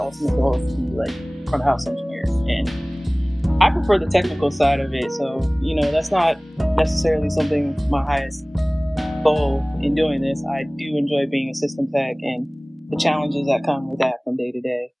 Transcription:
Already playing: tine electric piano D#3 F#3 A#3 C#4 D#4, felt piano A#4
0.26 fingered electric bass C#2, tine electric piano D#3 G#3 B3, felt piano B4, kick, closed hi-hat
0.31 tine electric piano E3 C#4 D#4
0.53 snare
0.67 tambourine, shaker
0.91 fingered electric bass E2
1.06 snare, closed hi-hat
1.46 fingered electric bass B1, closed hi-hat, tambourine, shaker
1.86 felt piano C#5, closed hi-hat
2.23 fingered electric bass C#2, tine electric piano E3 G#3 B3 C#4, kick, tambourine
2.28 tine electric piano E4, closed hi-hat, shaker
2.66 snare, closed hi-hat
3.04 kick, tambourine, shaker
3.43 fingered electric bass D#2, tine electric piano D#3 F#3 A#3, kick, closed hi-hat
3.48 tine electric piano C#4 D#4
3.83 tambourine, shaker
4.07 fingered electric bass F#2
4.22 felt piano F#4, snare, closed hi-hat
4.62 fingered electric bass C#2, closed hi-hat, tambourine, shaker
5.02 felt piano A#4, closed hi-hat
5.39 fingered electric bass D#2, kick, tambourine
5.43 closed hi-hat, shaker
5.82 snare, closed hi-hat
6.20 tambourine, shaker
6.57 fingered electric bass D#2, tine electric piano D#3 F#3 A#3, felt piano D#5, kick, closed hi-hat
6.62 tine electric piano C#4 D#4
6.85 snare
6.99 tambourine, shaker
7.22 fingered electric bass F#2
7.38 snare, closed hi-hat
7.77 fingered electric bass C#2, kick, tambourine, shaker
8.17 closed hi-hat
8.55 fingered electric bass D#2, tine electric piano D#5, kick, tambourine
8.59 closed hi-hat, shaker
8.96 tine electric piano D#3 F#3 A#3 C#4 D#4 F#5, snare, closed hi-hat
9.36 tine electric piano G#5, kick, tambourine, shaker
9.74 tine electric piano D#3 F#3 A#3
9.79 tine electric piano C#4 D#4
12.89 tine electric piano D#3 G#3 B3
12.94 tine electric piano E3 C#4 D#4

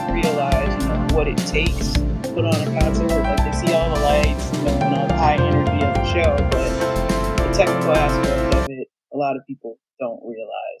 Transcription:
Already playing: analog synth pad C3 F3 A3 D4, grand piano F3 C4 E4 F5 G5 A5
0.09 analog synth bass F1, clean electric guitar C4
0.23 clean electric guitar A3, grand piano F5, snare, closed hi-hat, tambourine
0.52 analog synth bass A1, grand piano D5, muted clean electric guitar stroke, kick, closed hi-hat
0.66 clean electric guitar G3, grand piano D5
0.80 analog synth bass A1, muted clean electric guitar stroke, closed hi-hat
0.95 clean electric guitar A3
1.09 analog synth bass F1, clean electric guitar A3, kick, closed hi-hat
1.38 clean electric guitar F3, snare, closed hi-hat, tambourine
1.52 analog synth bass A1
1.66 analog synth bass F1, muted clean electric guitar stroke, kick, open hi-hat
1.81 analog synth bass G1, clean electric guitar A3
1.95 analog synth bass A1, analog synth pad C3 G3 A3 E4, clean electric guitar D4, kick, closed hi-hat
2.24 clean electric guitar C4, closed hi-hat
2.38 analog synth bass A2, muted clean electric guitar stroke
2.52 snare, closed hi-hat, tambourine
2.67 clean electric guitar A3
2.80 analog synth bass A1, grand piano G3 C4 E4, muted clean electric guitar stroke, kick, closed hi-hat
2.95 clean electric guitar A3
3.09 analog synth bass A1, clean electric guitar C4, grand piano E5, closed hi-hat
3.24 grand piano G5
3.37 analog synth bass C2, grand piano A5, muted clean electric guitar stroke, kick, closed hi-hat
3.53 clean electric guitar A3
3.67 clean electric guitar G3, grand piano E5, snare, closed hi-hat, tambourine
3.81 analog synth bass A1
3.95 analog synth bass A1, grand piano D5, muted clean electric guitar stroke, open hi-hat
4.09 analog synth bass A#1, clean electric guitar A3, grand piano C5
4.23 analog synth bass C2, analog synth pad A#3 F4, clean electric guitar C4, kick, snare
4.38 snare
4.52 muted clean electric guitar stroke, snare
4.67 analog synth bass C2, clean electric guitar A#3, snare
4.81 clean electric guitar A3, grand piano G5, high tom
4.96 high tom
5.09 analog synth bass C2, grand piano F3 A#3 D4 F5, muted clean electric guitar stroke, high tom
5.23 clean electric guitar G3, mid tom
5.37 analog synth bass F2, grand piano C5, muted clean electric guitar stroke, mid tom
5.51 clean electric guitar A3, mid tom
5.66 analog synth bass F2, clean electric guitar A3, grand piano F5, mid tom
5.81 grand piano F5, mid tom
5.95 analog synth bass A#1, clean electric guitar G3, grand piano G5, mid tom
6.10 floor tom
6.23 analog synth bass D2, muted clean electric guitar stroke, floor tom
6.38 analog synth bass C2, clean electric guitar A#3, floor tom
6.51 analog synth bass F1, analog synth pad C3 F3 A3 E4, grand piano C4 E4 F4 A4 C5, kick, crash
6.67 closed hi-hat
6.80 grand piano C4 E4 F4 A4 C5, closed hi-hat
6.95 analog synth bass F1, closed hi-hat
7.09 analog synth bass G1, grand piano C4 E4 F4 A4 C5, snare, tambourine
7.24 closed hi-hat
7.38 analog synth bass F1, grand piano C4 E4 F4 A4 D5, kick, closed hi-hat
7.53 closed hi-hat
7.66 grand piano C4 E4 F4 A4 D5, closed hi-hat
7.81 closed hi-hat
7.94 analog synth bass G1, grand piano C4 E4 F4 A4 C5, closed hi-hat
8.09 closed hi-hat
8.23 analog synth bass A1, grand piano C4 E4 F4 A4 C5, snare, tambourine
8.38 closed hi-hat
8.52 analog synth bass C2, grand piano C4 E4 F4 A4 D5, kick, open hi-hat

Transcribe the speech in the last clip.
realize, you know, what it takes to put on a concert. Like they see all the lights, you know, and all the high energy of the show, but the technical aspect of it, a lot of people don't realize.